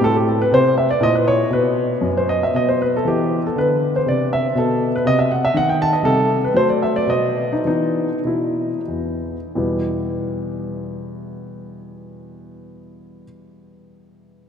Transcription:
0.01 A2 C4 A4
0.16 G4
0.29 A4
0.42 B4
0.51 C3 C5
0.78 E5
0.91 D5
1.01 A#2 E4 D#5
1.15 B4
1.28 C#5
1.50 B2 B3 B4
2.01 F#2
2.17 C5
2.29 D#5
2.43 E5
2.54 B2 B3 D#5
2.69 C5
2.82 B4
2.97 A4
3.05 E3 B3 G4
3.47 A4
3.56 D3 B4
3.96 C5
4.06 C3 D5
4.33 E5
4.55 B2 B3 A4
4.96 B4
5.05 C3 D#5
5.19 E5
5.32 F#5
5.45 E5
5.54 D#3 F#5
5.69 G5
5.82 A5
5.93 D#5
6.03 C3 G3 A4
6.44 B4
6.54 F#3 A3 C5
6.70 D5
6.83 E5
6.96 D5
7.07 B2 B3 D#5
7.53 D#4
7.65 E3 B3 D#4
8.24 B2 E4
8.88 E2
9.55 E2 B2 G3 B3 E4 G4

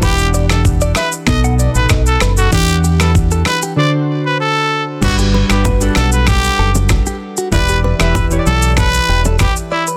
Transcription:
0.01 E1 E3 D4 G4 B4 F#5, kick, shaker
0.18 shaker
0.34 D5, shaker
0.49 A4, finger snap, cross-stick, shaker
0.65 kick, shaker
0.81 D5, shaker
0.95 B4 E5, finger snap, cross-stick, shaker
1.12 shaker
1.26 B1 B2 B3 D#4 A4 D#5, finger snap, kick, cross-stick, shaker
1.44 F#5, shaker
1.59 D5, shaker
1.75 A1 B4, shaker
1.89 B1 D#5, finger snap, kick, cross-stick, shaker
2.06 A4, shaker
2.20 F#1 B4, finger snap, cross-stick, shaker
2.37 F#4 A4, shaker
2.51 E2 E3 D4 G4 F#5, kick, shaker
2.68 shaker
2.84 G4, shaker
3.00 A4 B4, finger snap, cross-stick, shaker
3.15 kick, shaker
3.31 A4, shaker
3.45 B4, finger snap, cross-stick, shaker
3.62 G4, shaker
3.76 D3 D4 F#4 C5 D5
4.25 B4
4.40 A4
5.01 G1 G3 D4 F#4 B4, kick, crash, low conga, shaker
5.18 G4, shaker
5.34 B4, low bongo
5.49 G1 G3 D4 F#4 G4 B4, finger snap, cross-stick, shaker
5.65 B4, kick, high bongo, low conga, shaker
5.80 G3 D4 A4 F#5, high bongo, shaker
5.95 B1 A4, finger snap, cross-stick, low bongo, shaker
6.12 B4, shaker
6.27 G4, finger snap, kick, cross-stick, low conga, shaker
6.44 shaker
6.59 F#1 A4
6.75 low bongo, shaker
6.89 finger snap, kick, cross-stick, high bongo, shaker
7.06 G4, shaker
7.37 F#4, shaker
7.51 E1 E3 E4 G4 B4 D5, kick, low conga, shaker
7.68 G4, shaker
7.84 B4, low bongo
7.99 E1 E3 E4 G4 B4 E5, finger snap, cross-stick, shaker
8.15 B4, kick, high bongo, low conga, shaker
8.30 E3 E4 G4 C#5, high bongo, shaker
8.39 D5
8.46 B1 A4, low bongo, shaker
8.62 shaker
8.77 A4 B4, finger snap, kick, cross-stick, low conga, shaker
8.94 shaker
9.09 E1 G4
9.25 A4, low bongo, shaker
9.39 G4 B4, finger snap, kick, cross-stick, high bongo, shaker
9.56 shaker
9.72 E4 D5
9.87 B4, shaker

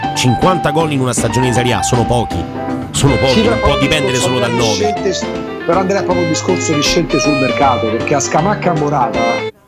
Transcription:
0.03 G1 D3 F3 B3 D4 G4 G5, kick, ride
0.15 A5
0.28 G5
0.41 D3 F3 G3 B3 D4 F4 G4 G5, kick, snare, hi-hat pedal, ride
0.79 A1 D3 F3 B3 D4 G4, kick, ride
1.17 B1 D3 F3 B3 D4 G4, kick, snare, hi-hat pedal, ride
1.30 A#5
1.42 G3 B3 C4 E4 G4 A5, ride
1.55 C2 C3 G3 B3 E4 G4 G5, kick, ride
1.68 A5
1.80 G5
1.92 C3 G3 B3 E4 G4 G5, kick, snare, hi-hat pedal, ride
2.31 G1 C3 G3 B3 E4 G4, kick, ride
2.55 G3 B3 C4 E4 G4
2.68 C3 G3 B3 E4 G4, hi-hat pedal
2.82 floor tom
2.94 floor tom
3.06 C2 C3 G3 B3 E4 G4 C5, kick, crash
3.31 G3 B3 C4 E4 G4 B4, ride
3.44 C3 G3 B3 E4 G4 C5, kick, snare, hi-hat pedal, ride
3.69 D5, kick, ride
3.81 G2 C3 G3 B3 E4 G4 C5, kick, ride
4.07 B4
4.19 C3 G3 B3 E4 G4, kick, hi-hat pedal, ride
4.45 A4, ride
4.57 F2 F3 C4 E4 A4, kick, ride
4.84 F5
4.96 E2 F3 C4 E4 A4 E5, kick, hi-hat pedal, ride
5.09 D5
5.21 A3 C4 E4 F4 A4 C5, snare, ride
5.33 F2 F3 C4 E4 A4, kick, ride
5.48 G4
5.60 F4
5.71 G2 F3 C4 E4 A4, kick, hi-hat pedal, ride
5.96 G#3 C4 D#4 F4 G#4, ride
6.10 G#2 G#3 C4 F4 G#4 C5, kick, ride
6.34 G#4
6.47 G#3 C4 D#4 F4 G#4, kick, hi-hat pedal, ride
6.73 D5, ride
6.85 A#2 G#3 C4 F4 G#4 C5, kick, ride
7.10 D#5
7.24 G#2 G#3 C4 F4 G#4, kick, hi-hat pedal, ride
7.49 D5, snare, ride
7.61 G2 D3 G3 B3 D4 G4, kick, ride
7.87 F4 D5
8.00 D3 G3 B3 D4 F4 G4 A4, kick, hi-hat pedal, ride
8.24 B3 G4
8.37 D2 D3 G3 B3 D4 G4, kick, ride
8.62 G3 B3 D4 G4 B4
8.75 D3 G3 B3 D4 G4, kick, hi-hat pedal, ride
9.00 A3 C4 E4 G4 C5
9.13 A2 E3 G3 C4 E4 A4 C5, kick, ride
9.39 A4

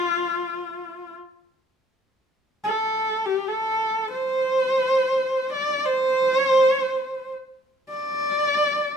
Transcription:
Already playing: F4
2.64 A4
3.26 G4
3.48 A4
4.11 C5
5.53 D5
5.86 C5
6.38 C#5
6.52 C5
6.67 C#5
6.81 C5
7.89 D5

